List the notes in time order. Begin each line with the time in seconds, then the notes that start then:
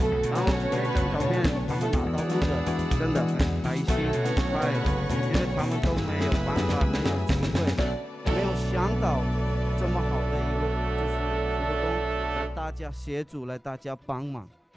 0.00 D3 A3 B3 C#4 F#4 A4 B4 C#5 A5 C#6
0.11 B1
0.23 B2, closed hi-hat, muted conga
0.35 D3 A3 B3 C#4 F#4 B4, snare, closed hi-hat
0.47 B1 C#4 C#5, kick, snare, high conga
0.60 C#4 C#5, closed hi-hat
0.72 B2 D3 A3 B3 C#4 F#4 B4, closed hi-hat
0.85 closed hi-hat
0.95 F#1, kick, closed hi-hat, low conga
1.20 B2 D3 A3 B3 C#4 E4 C#5, closed hi-hat, muted conga, low conga
1.28 F#4
1.34 closed hi-hat
1.44 B1 D4 D5, kick, snare, high conga
1.57 C#4 C#5
1.68 B2 B3 B4, open hi-hat, high conga
1.81 A3 A4, closed hi-hat
1.93 E2 E3 G#3 B3 D4 F#4 G#4 B4 D5 F#5 E6, kick, closed hi-hat, muted conga
2.06 E2
2.18 E3, closed hi-hat, muted conga
2.30 E3 G#3 B3 D4 F#4, snare, closed hi-hat
2.42 E2, kick, snare, high conga
2.66 E3 G#3 B3 D4 F#4, closed hi-hat, low conga
2.79 closed hi-hat, low conga
2.90 B1, kick, closed hi-hat, muted conga
3.15 E3 G#3 B3 D4 F#4, closed hi-hat, muted conga
3.28 closed hi-hat
3.39 E2, kick, snare, high conga
3.64 E3, open hi-hat, high conga
3.76 closed hi-hat
3.88 B1 D3 A3 B3 C#4 F#4 A4 B4 C#5 F#5 C#6, kick, closed hi-hat, muted conga
4.02 B1
4.13 B2, closed hi-hat, muted conga
4.24 D3 A3 B3 C#4 E4 B4, snare, closed hi-hat
4.37 B1 C#4 C#5, kick, snare, high conga
4.49 C#4 C#5
4.60 B2 C#3 A3 B3 C#4 G#4 B4, closed hi-hat
4.67 D3
4.75 closed hi-hat
4.85 F#1, kick, closed hi-hat, low conga
5.09 B2 C#3 A3 B3 C#4 F#4 C#5, closed hi-hat, muted conga, low conga
5.15 D3
5.23 closed hi-hat
5.33 B1 D4 D5, kick, snare, high conga
5.47 C#4 C#5
5.57 B2 B3 B4, open hi-hat, high conga
5.71 A3 A4, closed hi-hat
5.82 F#1 F#3 A3 B3 E4 G#4 B4 G#5 B5 E6, kick, snare, muted conga
5.96 F#1, snare
6.08 F#2, muted conga
6.19 F#3 A3 B3 E4 G#4, snare
6.32 F#1, kick, snare, high conga
6.55 F#2 F#3 A3 B3 E4 G4, snare, low conga
6.63 G#4
6.68 snare, low conga
6.80 C#2, kick, muted conga
6.94 snare
7.04 F#2 F#3 G#3 B3 E4 G#4, snare, muted conga
7.10 A3
7.29 F#1, kick, snare, high conga
7.43 snare
7.53 F#2, snare, high conga
7.67 snare
7.76 B1 D3 F#3 A3 B3 D4 F#4 A4 B4 D5, kick, snare, muted conga
7.81 C#4 F#4
8.24 B1 D3 F#3 A3 B3 D4 F#4 A4 D5, kick, crash, muted conga
8.29 D4 F#4